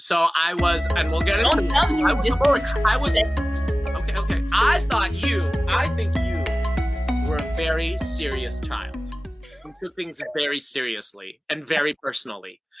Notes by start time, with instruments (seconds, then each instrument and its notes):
0.58 sub bass C#2, synth pluck C#4, electric slide guitar E5, kick, tabla na, shaker
0.78 shaker
0.90 synth pluck G#4, tabla na, tabla ge, low woodblock
1.09 shaker
1.21 synth pluck E4, electric slide guitar E5, kick, shaker
1.38 tabla na, tabla tin, shaker
1.52 sub bass G#1, synth pluck C#4, finger snap
1.70 low woodblock, shaker
1.82 synth pluck G#4, electric slide guitar F#5, kick, shaker
2.00 synth pluck C#5, tabla tin, shaker
2.31 tabla na, tabla ge, shaker
2.44 sub bass G#1, synth pluck C#4, electric slide guitar E5, finger snap, kick, shaker
2.64 shaker
2.76 synth pluck G#4
2.94 shaker
3.06 sub bass C#2, synth pluck E4, electric slide guitar D#5, kick, tabla na, shaker
3.25 shaker
3.37 synth pluck C#4, electric slide guitar C#5, tabla na, tabla ge, low woodblock
3.56 shaker
3.68 synth pluck G#4, kick, shaker
3.85 synth pluck C#5, tabla na, tabla tin, shaker
3.99 sub bass G#1
4.17 low woodblock, shaker
4.30 synth pluck C#4, kick, shaker
4.48 shaker
4.61 synth pluck G#4
4.79 tabla tin, shaker
4.92 synth pluck E4, finger snap, kick, shaker
5.10 tabla ge, shaker
5.23 sub bass E2, synth pluck C#4, electric slide guitar C#5
5.41 tabla na, shaker
5.53 sub bass E2, synth pluck G#4, kick, tabla na, shaker
5.72 synth pluck B4, shaker
5.85 tabla na, tabla ge, low woodblock
6.04 shaker
6.15 synth pluck B3, electric slide guitar E5, kick, shaker
6.33 tabla na, tabla tin, shaker
6.46 sub bass B1, synth pluck G#4, electric slide guitar E5, finger snap, tabla na
6.65 low woodblock, shaker
6.77 synth pluck E4, electric slide guitar F#5, kick, shaker
6.95 tabla tin, shaker
7.08 synth pluck B3, electric slide guitar F#5
7.26 tabla na, tabla ge, shaker
7.39 sub bass B1, synth pluck G#4, electric slide guitar E5, finger snap, kick, shaker
7.57 synth pluck B4, shaker
7.89 shaker
8.00 sub bass B1, synth pluck B3, electric slide guitar D#5, kick, tabla na, shaker
8.20 shaker
8.31 synth pluck F#4, tabla na, tabla ge, low woodblock
8.51 shaker
8.63 synth pluck D#4, kick, shaker
8.81 tabla na, tabla tin, shaker
8.94 sub bass F#1, synth pluck B3
9.12 low woodblock, shaker
9.25 synth pluck F#4, kick, shaker
9.43 synth pluck B4, shaker
9.73 tabla tin, shaker
9.87 synth pluck F#4, finger snap, kick, shaker
10.05 tabla ge, shaker
10.17 sub bass D#2, synth pluck F#4
10.36 synth pluck B4, tabla na, shaker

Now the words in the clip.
So I was, and we'll get into Don't this. tell me I was, just- a bully. I was okay. Okay. I thought you. I think you were a very serious child. You took things very seriously and very personally.